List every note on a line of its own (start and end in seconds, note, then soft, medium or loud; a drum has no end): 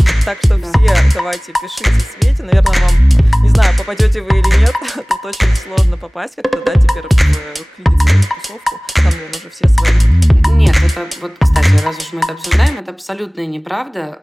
0.07 0.21 A1 loud
0.07 clap loud
0.21 closed hi-hat soft
0.43 kick medium
0.43 closed hi-hat medium
0.74 0.98 A1 medium
0.74 kick loud
0.74 low woodblock medium
0.88 closed hi-hat medium
0.88 low woodblock medium
0.96 1.09 C#2 medium
0.96 clap loud
1.10 closed hi-hat soft
1.19 low woodblock soft
1.33 closed hi-hat medium
1.55 closed hi-hat soft
1.55 low woodblock medium
1.77 closed hi-hat medium
1.85 1.98 A1 medium
1.85 clap loud
2.00 closed hi-hat soft
2.22 kick medium
2.22 closed hi-hat soft
2.52 2.98 E1 medium
2.52 kick loud
2.66 closed hi-hat medium
2.66 low woodblock medium
2.75 clap medium
2.88 closed hi-hat soft
2.97 3.12 C#2 medium
3.11 3.62 A1 loud
3.11 closed hi-hat medium
3.19 kick loud
3.33 closed hi-hat soft
3.33 low woodblock medium
3.55 kick loud
3.55 closed hi-hat medium
3.64 3.76 A1 medium
3.64 clap loud
3.78 closed hi-hat soft
3.99 kick medium
3.99 closed hi-hat medium
4.30 4.54 A1 medium
4.30 kick medium
4.30 low woodblock medium
4.44 closed hi-hat medium
4.44 low woodblock medium
4.52 4.65 C#2 medium
4.52 clap medium
4.66 closed hi-hat soft
4.75 low woodblock soft
4.88 closed hi-hat medium
5.11 closed hi-hat soft
5.11 low woodblock medium
5.33 closed hi-hat medium
5.41 5.54 A1 loud
5.41 clap loud
5.56 closed hi-hat soft
5.77 kick medium
5.77 closed hi-hat medium
6.44 cross-stick medium
6.53 cross-stick medium
6.67 cross-stick medium
6.75 kick loud
6.89 closed hi-hat soft
6.89 low woodblock medium
7.11 kick loud
7.11 closed hi-hat medium
7.19 7.32 D2 medium
7.19 clap loud
7.33 closed hi-hat soft
7.56 closed hi-hat medium
7.86 8.10 D2 medium
7.86 kick loud
7.86 low woodblock medium
8.00 closed hi-hat medium
8.00 low woodblock medium
8.08 8.21 G2 loud
8.08 clap loud
8.22 closed hi-hat soft
8.31 low woodblock soft
8.44 closed hi-hat medium
8.66 closed hi-hat soft
8.66 low woodblock medium
8.89 closed hi-hat medium
8.97 9.09 D2 loud
8.97 clap loud
9.11 closed hi-hat soft
9.33 closed hi-hat medium
9.63 10.10 A1 medium
9.63 kick loud
9.78 closed hi-hat medium
9.78 low woodblock medium
9.86 clap loud
10.00 closed hi-hat soft
10.08 10.24 F2 medium
10.22 10.74 D2 loud
10.22 closed hi-hat medium
10.30 kick loud
10.44 closed hi-hat soft
10.44 low woodblock medium
10.66 kick loud
10.66 closed hi-hat medium
10.75 10.87 D2 loud
10.75 clap loud
10.89 closed hi-hat soft
11.11 closed hi-hat medium
11.41 11.65 D2 medium
11.41 kick loud
11.41 low woodblock medium
11.56 closed hi-hat medium
11.56 low woodblock medium
11.64 11.76 G2 medium
11.64 clap loud
11.78 closed hi-hat soft
11.86 low woodblock soft
12.00 closed hi-hat medium
12.22 closed hi-hat soft
12.22 low woodblock medium
12.44 closed hi-hat medium
12.52 12.65 D2 loud
12.52 clap loud
12.66 closed hi-hat soft